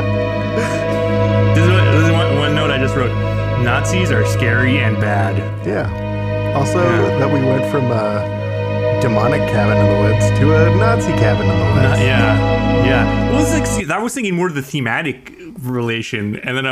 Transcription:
Already playing: vibraphone C#4 C#6, violin section D#5
0.03 double bass section G#1, cello section G#2, violin section E4 B4 C#6
0.94 violin section C#5 E6
2.33 vibraphone E5
2.79 double bass section G#1, cello section G#2, violin section E4 B4 C#5
4.07 violin section D#6
5.61 double bass section G#1, cello section G#2, violin section D#4 B4 D#5
8.37 double bass section G#1, cello section G#2, violin section D#4 B4 D#5, vibraphone C#5
11.09 double bass section G#1, cello section G#2, violin section B4 E5 G#5 D6
12.02 violin section C#4
12.49 vibraphone B3 B4

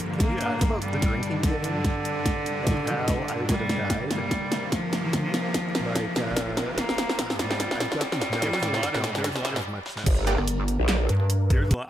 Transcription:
Already playing: supersaw synth G2 D3 A#3, cello F3, riser
0.20 cello A#3, supersaw synth D4, kick, snare, closed hi-hat
0.41 closed hi-hat
0.61 kick, snare, closed hi-hat
0.82 cello G3, closed hi-hat
1.02 kick, snare, closed hi-hat
1.23 closed hi-hat
1.43 cello D3, kick, snare, closed hi-hat
1.64 closed hi-hat
1.84 kick, snare, closed hi-hat
2.05 closed hi-hat
2.26 kick, snare, closed hi-hat
2.46 closed hi-hat
2.67 kick, snare, closed hi-hat
2.87 closed hi-hat
3.08 kick, snare, closed hi-hat
3.28 closed hi-hat
3.49 supersaw synth C3 A#3, cello G3, kick, snare, closed hi-hat
3.69 snare, closed hi-hat
3.90 kick, snare, closed hi-hat
4.10 cello G3, snare, closed hi-hat
4.31 kick, snare, closed hi-hat
4.52 snare, closed hi-hat
4.72 cello F3, kick, snare, closed hi-hat
4.93 snare, closed hi-hat
5.13 kick, snare, closed hi-hat
5.34 snare, closed hi-hat
5.54 kick, snare, closed hi-hat
5.75 snare, closed hi-hat
5.95 kick, snare, closed hi-hat
6.16 snare, closed hi-hat
6.37 kick, snare, closed hi-hat
6.57 snare, closed hi-hat
6.78 supersaw synth F3, cello A#3, kick, snare, closed hi-hat
6.89 snare
6.98 snare, closed hi-hat
7.09 snare
7.19 kick, snare, closed hi-hat
7.30 snare
7.39 cello G3, snare, closed hi-hat
7.51 snare
7.60 kick, snare, closed hi-hat
7.71 snare
7.80 snare, closed hi-hat
7.92 snare
8.01 cello G3, kick, snare, closed hi-hat
8.12 snare
8.22 snare, closed hi-hat
8.33 snare
8.42 kick, snare, closed hi-hat
8.53 snare
8.63 snare, closed hi-hat
8.74 snare
8.83 kick, snare, closed hi-hat
8.94 snare
9.04 snare, closed hi-hat
9.15 snare
9.24 kick, snare, closed hi-hat
9.36 snare
9.45 snare, closed hi-hat
9.56 snare
9.86 snare
9.97 snare
10.06 wobble bass G1, supersaw synth G3 D4 A#4, kick, closed hi-hat, crash
10.27 synth stab A#3 G4 D5, closed hi-hat
10.38 wobble bass G1, cross-stick
10.48 closed hi-hat
10.68 closed hi-hat
10.79 wobble bass A#1
10.89 synth stab A#3 G4 D5, snare, clap, closed hi-hat
11.09 wobble bass G2, closed hi-hat
11.30 closed hi-hat
11.50 kick, cross-stick, closed hi-hat
11.71 wobble bass G1, kick, closed hi-hat

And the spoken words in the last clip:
Um, can we Yeah. talk about the drinking game and how I would have died? Mm-hmm. Like, uh, oh man, I've got these notes. There was a lot of- there was a lot of- as much sense now. There's a lot.